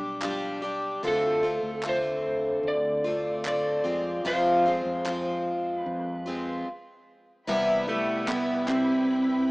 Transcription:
Already playing: B1 G3 D4 G4
0.22 F3 G3 D4 G4, clap
0.62 G3 D4 G4
1.03 D2 D3 A3 C4 F4
1.08 A4
1.43 A3 C4 F4
1.63 D2
1.83 D3 A3 C4 F4, clap
1.89 C5
2.63 D2
2.68 D5
3.04 A3 C4 F4
3.44 D3 A3 C4 F4, clap
3.48 D5
3.84 F2 F3 G#3 C4 F4
4.24 F2 C3 F3 G#3 C4 F4 C5
4.66 F3 G#3 C4 F4
4.85 F2
5.05 F3 G#3 C4 F4, clap
5.77 B4
5.86 F2
6.26 F3 G#3 C4 F4
7.47 C2 C3 E3 G3 B3 E4 B4 G5 B5
7.88 G3 A3 B3 E4
8.27 E3 G3 B3 E4, clap
8.67 G3 C4 E4, clap

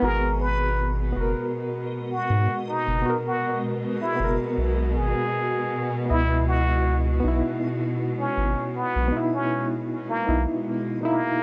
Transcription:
Already playing: G#3
0.00 G#1 B2 B3 F#4 A#4
0.08 G#4
0.41 B4
1.12 B3
1.17 F#1 F#4
1.21 A#4
2.12 F#4
2.30 G#2
2.68 D#4
2.88 F#1
3.02 B3
3.06 F#4 A#4
3.27 F#4
4.02 E4
4.16 B3
4.20 F#1 F#4
4.24 A#4
4.58 B1
4.96 G#1 G#4
6.06 B3 E4
6.10 C#2 D#5
6.14 E4
6.48 F#4
7.20 B3 D#4
7.24 B1 E4
8.20 C#4
8.37 G#1
8.76 B3
8.96 B1
9.09 B3
9.13 D#4
9.17 E4
9.34 C#4
10.10 A#3
10.25 B1 B3 D#4 E4
11.01 B2 A#3 D#4
11.05 E4

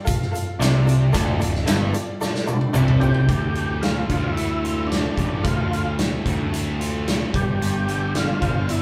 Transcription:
0.04 F4 A4 F5, kick, shaker
0.08 closed hi-hat
0.22 snare
0.31 F4 A4 F5, shaker
0.35 closed hi-hat
0.58 C2 C3 F4 A4 D5, shaker
0.62 snare, closed hi-hat
0.85 F4 A4 D5, closed hi-hat, shaker
1.12 D1 D2 F4 A4 D5, kick, closed hi-hat, shaker
1.38 D1 D2 F4 A4 D5, closed hi-hat, shaker
1.55 snare
1.65 G1 F4 A4 E5, snare, closed hi-hat, shaker
1.69 G2
1.91 F4 A4 D5, closed hi-hat, shaker
2.20 F4 A4 D5, snare, shaker
2.35 snare
2.45 F4 A4 D5, high tom, shaker
2.61 high tom
2.73 C2 C3 F4 A4 D5, mid tom, shaker
2.88 mid tom
2.99 F4 G4 A4 D5, floor tom, shaker
3.14 floor tom
3.29 D2, kick, closed hi-hat
3.55 A2, closed hi-hat
3.82 A2 F4, snare, closed hi-hat
4.10 D2 D3, kick, closed hi-hat
4.32 E4
4.37 A3, closed hi-hat
4.64 F4, closed hi-hat
4.87 D4
4.92 A3, snare, closed hi-hat
5.17 A1 A2, kick, closed hi-hat
5.44 D2 F4, kick, closed hi-hat
5.71 A2, closed hi-hat
5.98 A2, snare, closed hi-hat
6.26 D2 D3, kick, closed hi-hat
6.53 A3, closed hi-hat
6.80 F4, closed hi-hat
7.07 A3, snare, closed hi-hat
7.34 G1 G2 G4, kick, closed hi-hat
7.58 G1 G2, closed hi-hat
7.87 D3, closed hi-hat
8.14 D3 F4, snare, closed hi-hat
8.41 G1 G3, kick, closed hi-hat
8.68 D4 E4, closed hi-hat

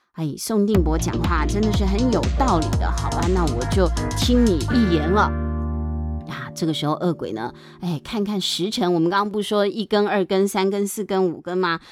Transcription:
0.74 D#2 A#3 D#4 F4 G4 D5 F5, kick, closed hi-hat
0.98 A#1 D4 F4 G4, closed hi-hat, tambourine
1.13 A#1 A#3 D#4 F4 G4 D5, closed hi-hat
1.24 D#2, kick, snare, closed hi-hat
1.38 A#3 D#4 F4 G4 D#5, closed hi-hat
1.49 A#1, closed hi-hat, tambourine
1.62 A#1 D4 F4 A#4, closed hi-hat
1.74 D#2, kick, closed hi-hat
1.88 closed hi-hat
1.97 A#1 D4 F4 A#4, closed hi-hat, tambourine
2.12 A#1 A#3 D#4 F4 G4 D5, closed hi-hat
2.23 D#2, kick, snare, closed hi-hat
2.36 A#3 D4 D#4 F4 G4 D5
2.47 G#1 B3 G#4 A#4, closed hi-hat
2.62 G#1, closed hi-hat
2.73 G#2 B3 D#4 G#4 A#4 D#5, kick, closed hi-hat
2.97 G#1 B3 G#4 A#4, closed hi-hat, tambourine
3.11 G#1 B3 D#4 G#4 A#4 F5, closed hi-hat
3.22 G#2, kick, snare, closed hi-hat
3.36 B3 D#4 G#4 A#4 D#5, closed hi-hat
3.47 G#1, closed hi-hat
3.60 G#1 B3 G#4 A#4, closed hi-hat
3.72 G#2, kick, closed hi-hat
3.86 closed hi-hat
3.96 G#1 B3 D#4 G#4 A#4 B4 D#5, closed hi-hat
4.11 G#1, closed hi-hat
4.22 G#2, kick, snare, closed hi-hat
4.35 B3 G#4 A#4
4.46 G#1, closed hi-hat, tambourine
4.60 G#1, muted clean electric guitar stroke, closed hi-hat, tambourine
4.68 D#2 D#3 A#3 D4 F4 G4
4.73 G4 D5

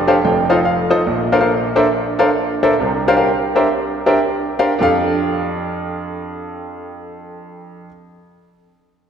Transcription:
Already playing: F1 F2
0.07 D4 G4 A4 C5 F5 A5
0.24 F1 F2 G5
0.49 D#4 F4 A4 C5 F5
0.65 F5
0.90 D#4 F4 A4 C5 D#5
1.06 A#1 A#2
1.32 D4 A4 A#4 C5 F5
1.40 D4 A4 A#4 C5 F5
1.76 D4 A4 A#4 C5 E5
2.19 D4 A4 A#4 C5 F5
2.63 D4 A4 A#4 C5 E5
2.80 C2 C3
3.08 D4 G4 A#4 C5 F5
3.16 D4 G4 A#4 C5 F5
3.55 D4 G4 A#4 C5 E5
4.06 D4 G4 A#4 C5 E5
4.59 D4 G4 A#4 C5 F5
4.79 F2 D4 G4 A4 F5

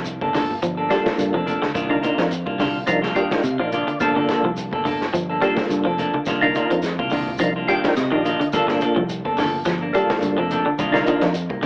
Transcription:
Already playing: C2 F3
0.05 closed hi-hat, shekere
0.21 G1 A#3 D4 A4, kick, high conga
0.34 D3 F3 A#3 A4, muted clean electric guitar stroke, snare, open hi-hat, high conga, low conga, shekere
0.50 low conga
0.62 G1 F3, closed hi-hat, shekere
0.78 A#3 D4 A4
0.89 F3 G3 A#3 D4 F4 A4, muted clean electric guitar stroke, kick, snare, closed hi-hat, shekere
1.06 kick, snare, closed hi-hat, high conga
1.18 G2, closed hi-hat, high conga, shekere
1.34 F1 F3 A#3 D4 A4
1.46 F3 A#3 D4 A4, closed hi-hat, high conga, shekere
1.62 D3, snare, high conga
1.75 C2 D#3 A#3 D4 F4, kick, closed hi-hat, low conga, shekere
1.89 D3 A#3 D4 D#4 F4 A#4
2.02 A#3 D4 F4, muted clean electric guitar stroke, closed hi-hat, high conga, shekere
2.18 F2 F3, snare, closed hi-hat
2.31 closed hi-hat, shekere
2.46 C2 A#3 D4 F4, kick
2.59 D3 D#3 D4 F4, kick, snare, open hi-hat, high conga, low conga, shekere
2.86 C2 F3 D4 D#4 F4 A#4, closed hi-hat, shekere
3.02 A#3 D4 F4, snare, high conga
3.15 D#3 G3 A#3 D4 F4 A#4 G5, kick, closed hi-hat, shekere
3.30 D4 D#4 F4 A#4, kick, snare, closed hi-hat, high conga
3.44 C3 F5, closed hi-hat, high conga, shekere
3.59 A#1 F3 A#3 D4 D#4 F4 A#4
3.72 D#3 A#3 D4 F4 D5, closed hi-hat, high conga, shekere
3.88 D3, closed hi-hat
4.00 G1 F3 A#3 D4 F4 A4, kick, closed hi-hat, low conga, shekere
4.16 D3 A#3 D4 A4
4.29 F3 A#3 D4 A4, snare, closed hi-hat, high conga, shekere
4.43 C2 F3
4.57 closed hi-hat, shekere
4.71 G1 A#3 D4 A4, kick, high conga
4.85 D3 A#3 D4 A4, muted clean electric guitar stroke, open hi-hat, high conga, low conga, shekere
5.01 snare
5.14 G1 F3, closed hi-hat, shekere
5.30 A#3 D4 A4
5.42 F3 G3 A#3 D4 F4 A4, kick, closed hi-hat, shekere
5.57 kick, snare, closed hi-hat, high conga
5.69 G2, closed hi-hat, high conga, shekere
5.85 F1 F3 A#3 D4 A4
5.98 F3 A#3 D4 A4, closed hi-hat, high conga, shekere
6.14 D3, high conga
6.26 C2 D#3 A#3 D4 F4, kick, snare, closed hi-hat, low conga, shekere
6.41 D3 A#3 D4 D#4 F4 A#4
6.55 D#3 A#3 D4 F4, closed hi-hat, high conga, shekere
6.71 F2 F3, closed hi-hat
6.82 snare, closed hi-hat, shekere
6.99 C2 A#3 D4 F4, kick, high conga
7.10 D3 D#3 A#3 D4 F4, open hi-hat, high conga, low conga, shekere
7.28 low conga
7.38 C2 F3 D4 D#4 F4 A#4, closed hi-hat, shekere
7.56 A#3 D4 F4
7.68 D#3 G3 A#3 D4 F4 G4 G5, kick, closed hi-hat, shekere
7.83 D4 D#4 F4 A#4, kick, snare, closed hi-hat, high conga
7.96 C3 D#5, snare, closed hi-hat, high conga, shekere
8.11 A#1 D#3 A#3 D4 D#4 F4 G4
8.25 D#3 A#3 D4 F4, closed hi-hat, shekere
8.40 D3, muted fingered electric bass stroke, closed hi-hat
8.53 G1 F3 A#3 D4 F4 A4, kick, closed hi-hat, low conga, shekere
8.68 A#3 D4 A4, muted clean electric guitar stroke, snare
8.81 F3 A#3 D4 A4, closed hi-hat, high conga, shekere
8.96 C2 F3
9.09 closed hi-hat, shekere
9.25 G1 A#3 D4 A4, kick
9.37 D3 F3 A#3 A4, muted clean electric guitar stroke, snare, open hi-hat, high conga, low conga, shekere
9.65 G1 F3, snare, closed hi-hat, shekere
9.81 A#3 D4, muted clean electric guitar stroke
9.93 F3 G3 A#3 D4 F4 A4, muted clean electric guitar stroke, kick, closed hi-hat, shekere
10.10 kick, snare, closed hi-hat, high conga
10.21 G2, closed hi-hat, high conga, shekere
10.38 F1 F3 A#3 D4 A4
10.50 F3 A#3 D4 A4, closed hi-hat, high conga, shekere
10.66 D3, muted fingered electric bass stroke
10.78 C2 D#3 A#3 D4 F4, kick, closed hi-hat, low conga, shekere
10.92 D3 A#3 D4 D#4 F4 A#4, snare
11.06 D#3 A#3 D4 F4, closed hi-hat, high conga, shekere
11.21 F2 F3, snare, closed hi-hat
11.34 closed hi-hat, shekere
11.50 C2 A#3, muted clean electric guitar stroke, kick
11.62 D#3, open hi-hat, shekere

